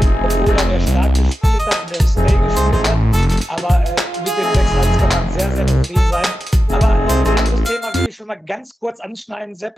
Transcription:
Already playing: horn section A3 C4 D#4 G#4
0.02 detuned saw bass F1, kick, closed hi-hat, shaker
0.30 closed hi-hat, shaker
0.46 detuned saw bass F1, horn section A3 C4 D#4 G#4, kick, cross-stick, closed hi-hat, shaker
0.49 cross-stick
0.54 cross-stick
0.59 clap, closed hi-hat, shaker
0.87 detuned saw bass C2, closed hi-hat, shaker
1.03 shaker
1.15 closed hi-hat, shaker
1.31 closed hi-hat
1.43 harmonica A4, kick, shaker
1.59 harmonica D#5, closed hi-hat, shaker
1.72 clap, closed hi-hat, shaker
1.88 closed hi-hat
1.94 closed hi-hat
2.00 kick, cross-stick, closed hi-hat, shaker
2.16 detuned saw bass F1, horn section A3 C4 D#4 G#4, shaker
2.28 kick, closed hi-hat, shaker
2.56 detuned saw bass C2, harmonica C5, closed hi-hat, shaker
2.72 detuned saw bass A1, horn section A3 C4 D#4 G#4, harmonica C5, kick, cross-stick, shaker
2.85 clap, closed hi-hat, shaker
3.13 detuned saw bass F1, harmonica A4, closed hi-hat, shaker
3.19 closed hi-hat
3.23 closed hi-hat
3.29 harmonica A4, closed hi-hat, shaker
3.32 closed hi-hat
3.37 closed hi-hat, shaker
3.41 closed hi-hat, swell
3.58 cross-stick, closed hi-hat
3.70 kick, shaker
3.86 closed hi-hat, shaker
3.98 clap, closed hi-hat, shaker
4.14 closed hi-hat
4.26 harmonica G#4, closed hi-hat, shaker
4.42 horn section A3 C4 D#4 G#4, shaker
4.54 detuned saw bass F1, kick, closed hi-hat, crash, shaker
4.83 closed hi-hat, shaker
4.99 detuned saw bass F1, horn section A3 C4 D#4 G#4, kick, cross-stick, closed hi-hat, shaker
5.11 clap, closed hi-hat, shaker
5.39 detuned saw bass C2, closed hi-hat, shaker
5.55 shaker
5.68 closed hi-hat, shaker
5.84 closed hi-hat
5.96 harmonica A4, kick, shaker
6.12 harmonica D#5, closed hi-hat, shaker
6.24 clap, closed hi-hat, shaker
6.41 closed hi-hat
6.47 closed hi-hat
6.53 kick, cross-stick, closed hi-hat, shaker
6.69 detuned saw bass F1, horn section A3 C4 D#4 G#4, shaker
6.81 kick, closed hi-hat, shaker
7.09 detuned saw bass C2, harmonica C5, closed hi-hat, shaker
7.25 detuned saw bass A1, horn section A3 C4 D#4 G#4, harmonica C5, cross-stick, closed hi-hat, shaker
7.38 clap, shaker
7.46 closed hi-hat
7.65 harmonica F5, closed hi-hat, shaker
7.82 harmonica F5, shaker
7.94 detuned saw bass F2, harmonica F5, closed hi-hat, shaker

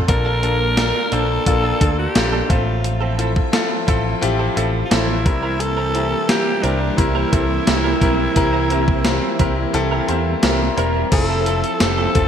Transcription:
Already playing: grand piano C4 D4 F4 A4 C5
0.08 picked electric bass A#1, grand piano A#2 A#3 D4 F4 A4, string machine A#3 D4, alto saxophone A#4, muted clean electric guitar stroke, kick, closed hi-hat
0.25 clean electric guitar D4 F4 A4
0.42 grand piano A#3 D4 F4 A4, clean electric guitar D4 F4 A4, closed hi-hat
0.61 muted clean electric guitar stroke
0.77 grand piano A#3 D4 F4 A4, muted clean electric guitar stroke, snare, closed hi-hat
0.95 muted clean electric guitar stroke
1.12 picked electric bass A#1, grand piano A#3 D4 F4 C5, clean electric guitar D4 F4 A4, alto saxophone A4, closed hi-hat
1.46 picked electric bass A#1, grand piano A#3 D4 F4 A4, muted clean electric guitar stroke, kick, closed hi-hat
1.63 clean electric guitar D4 F4 A4
1.80 picked electric bass D2, grand piano A#3 D4 F4 A4, clean electric guitar D4 F4 A4, kick, closed hi-hat
1.98 alto saxophone G4, muted clean electric guitar stroke
2.15 picked electric bass A#1, grand piano A#3 D4 F4 A4, muted clean electric guitar stroke, snare, closed hi-hat
2.32 clean electric guitar D4 F4 A4
2.49 picked electric bass A1, grand piano A2 C4 F4 A4 E5, string machine F3 E5, clean electric guitar C4 E4 A4, alto saxophone F4, kick, closed hi-hat
2.66 muted clean electric guitar stroke
2.84 muted clean electric guitar stroke, closed hi-hat
3.01 clean electric guitar C4 E4 A4
3.18 grand piano C4 E4 F4 A4, clean electric guitar C4 E4 A4, closed hi-hat
3.36 muted clean electric guitar stroke, kick
3.52 grand piano C4 E4 F4 A4, muted clean electric guitar stroke, snare, closed hi-hat
3.70 muted clean electric guitar stroke
3.87 picked electric bass A1, clean electric guitar C4 E4 A4, grand piano C4 E4 F4 A4, kick, closed hi-hat
4.04 muted clean electric guitar stroke
4.21 picked electric bass A1, grand piano C4 E4 F4 G4, muted clean electric guitar stroke, closed hi-hat
4.39 clean electric guitar C4 E4 A4
4.56 picked electric bass A1, grand piano C4 E4 F4 A4, clean electric guitar C4 E4 A4, closed hi-hat
4.75 muted clean electric guitar stroke
4.85 alto saxophone F4
4.90 picked electric bass A1, grand piano C4 E4 F4 A4, clean electric guitar C4 E4 A4, alto saxophone E4, snare, closed hi-hat
5.08 muted clean electric guitar stroke
5.25 picked electric bass C2, grand piano C3 C4 E4 G4 A#4, string machine E3 G3 A#3 C4, muted clean electric guitar stroke, kick, closed hi-hat
5.43 clean electric guitar C4 E4 A#4
5.59 alto saxophone A4, muted clean electric guitar stroke, closed hi-hat
5.77 clean electric guitar C4 E4 A#4
5.94 grand piano C4 E4 G4 A#4, clean electric guitar C4 E4 A#4, closed hi-hat
6.12 muted clean electric guitar stroke
6.28 grand piano C4 E4 G4 A#4, alto saxophone G4, muted clean electric guitar stroke, snare, closed hi-hat
6.46 muted clean electric guitar stroke
6.63 picked electric bass C2, grand piano C4 E4 G4 A#4, clean electric guitar C4 E4 A#4, alto saxophone D4, closed hi-hat
6.81 muted clean electric guitar stroke
6.97 picked electric bass C2, grand piano C4 E4 G4 A#4, alto saxophone E4, muted clean electric guitar stroke, kick, closed hi-hat
7.15 clean electric guitar C4 E4 A#4
7.32 picked electric bass C2, grand piano C4 E4 G4 A4, clean electric guitar C4 E4 A#4, kick, closed hi-hat
7.50 muted clean electric guitar stroke
7.66 picked electric bass C2, grand piano C4 E4 G4 A#4, muted clean electric guitar stroke, snare, closed hi-hat
7.84 clean electric guitar C4 E4 A#4
8.01 picked electric bass B1, grand piano C4 E4 G4 A#4, clean electric guitar C4 E4 A#4, kick, closed hi-hat
8.19 muted clean electric guitar stroke
8.36 picked electric bass C2, grand piano C4 E4 G4 A#4, muted clean electric guitar stroke, kick, closed hi-hat
8.53 clean electric guitar C4 E4 A#4
8.70 grand piano C4 E4 G4 A#4, clean electric guitar C4 E4 A#4, closed hi-hat
8.88 muted clean electric guitar stroke, kick
9.04 grand piano C4 E4 G4 A#4, muted clean electric guitar stroke, snare, closed hi-hat
9.22 muted clean electric guitar stroke
9.39 picked electric bass C2, grand piano C4 E4 G4 A#4 A#5, clean electric guitar C4 E4 A#4, kick, closed hi-hat
9.57 muted clean electric guitar stroke
9.73 picked electric bass C2, grand piano C4 E4 G4 A4 A5, muted clean electric guitar stroke, closed hi-hat
9.91 clean electric guitar C4 E4 A#4, grand piano G5
10.08 picked electric bass E2, grand piano C4 E4 G4 C5 F5, clean electric guitar C4 E4 A#4, closed hi-hat
10.26 muted clean electric guitar stroke
10.42 picked electric bass C2, grand piano C4 E4 G4 A#4 E5, muted clean electric guitar stroke, snare, closed hi-hat
10.60 muted clean electric guitar stroke
10.76 picked electric bass E1, grand piano C4 E4 G4 A#4 D5, clean electric guitar C4 E4 A#4, closed hi-hat
10.94 clean electric guitar C4 E4 A#4
11.11 picked electric bass F1, string machine F3 C4 E4 A4, grand piano C4 E4 F4 A4, alto saxophone A4, muted clean electric guitar stroke, kick, closed hi-hat, crash
11.29 clean electric guitar C4 E4 A4
11.46 grand piano C4 E4 F4 A4, clean electric guitar C4 E4 A4, closed hi-hat
11.64 muted clean electric guitar stroke, closed hi-hat
11.80 picked electric bass F1, grand piano C4 E4 F4 G4, alto saxophone A4, muted clean electric guitar stroke, snare, closed hi-hat, tambourine
11.97 clean electric guitar C4 E4 A4
12.14 picked electric bass F1, grand piano C4 E4 F4 A4, kick, closed hi-hat

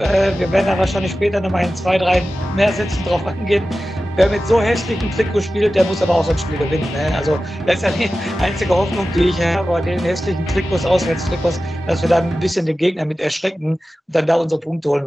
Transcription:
0.05 picked electric bass C2, overdriven electric guitar C3 G3 C4, string section C3 D#3 G3 D#4 G4, kick, floor tom
0.32 floor tom
0.56 picked electric bass A#1, overdriven electric guitar A#2 F3 A#3, snare
0.71 floor tom
0.82 picked electric bass C2, overdriven electric guitar C3 G3 C4, kick, floor tom
1.10 floor tom
1.49 floor tom
1.62 snare
1.88 floor tom
2.13 picked electric bass C2, overdriven electric guitar C3 G3 C4, kick, floor tom
2.41 floor tom
2.65 picked electric bass A#1, overdriven electric guitar A#2 F3 A#3, snare
2.80 floor tom
2.91 picked electric bass C2, overdriven electric guitar C3 G3 C4, kick, floor tom
3.18 floor tom
3.57 floor tom
3.71 snare
3.97 floor tom
4.21 picked electric bass C2, overdriven electric guitar C3 G3 C4, kick, floor tom
4.49 floor tom
4.73 picked electric bass A#1, overdriven electric guitar A#2 F3 A#3, snare
4.88 floor tom
5.00 picked electric bass C2, overdriven electric guitar C3 G3 C4, kick, floor tom
5.26 floor tom
5.66 floor tom
5.79 picked electric bass G2, overdriven electric guitar G3 D4 G4, string section D4, snare
6.04 floor tom
6.30 picked electric bass C2, string section C3 D#3 D#4, overdriven electric guitar C3 G3 C4, kick, floor tom
6.56 floor tom, mid tom
6.81 picked electric bass A#1, overdriven electric guitar A#2 F3 A#3, snare
6.95 floor tom
7.08 picked electric bass C2, overdriven electric guitar C3 G3 C4, kick, floor tom, mid tom
7.34 floor tom
7.60 floor tom
7.73 floor tom
7.87 picked electric bass G2, overdriven electric guitar G3 D4 G4, string section D4 G4, snare
8.13 snare
8.26 snare
8.39 picked electric bass C2, overdriven electric guitar C3 G3 C4, string section C3 D#3 D#4, kick, floor tom, crash
8.66 floor tom
8.90 picked electric bass A#1, overdriven electric guitar A#2 F3 A#3, snare
9.05 floor tom
9.17 picked electric bass C2, overdriven electric guitar C3 G3 C4, kick, floor tom
9.44 floor tom
9.83 floor tom
9.97 snare
10.23 floor tom
10.47 picked electric bass C2, overdriven electric guitar C3 G3 C4, kick, floor tom
10.75 floor tom
11.00 picked electric bass A#1, overdriven electric guitar A#2 F3 A#3, snare
11.15 floor tom
11.26 picked electric bass C2, overdriven electric guitar C3 G3 C4, kick, floor tom
11.54 floor tom
11.92 floor tom
12.05 snare
12.31 floor tom

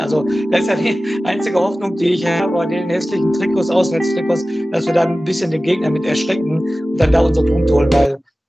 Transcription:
0.05 vibraphone A3 B3 D4
0.10 vibraphone E4 G4
0.53 clean electric guitar A4
1.40 clean electric guitar G4
2.23 vibraphone A3 B3 D4, clean electric guitar A4
2.27 vibraphone E4 A4
3.09 vibraphone A3 C4 E4
3.15 vibraphone G4
4.00 clean electric guitar G4
4.87 clean electric guitar F4
5.70 vibraphone A3 C4 E4
5.76 vibraphone A4
7.00 sub bass C2, vibraphone B3 D4, kick
7.04 vibraphone E4 A4
7.45 vibraphone D4 E4 B4
7.51 vibraphone C5
7.92 snare

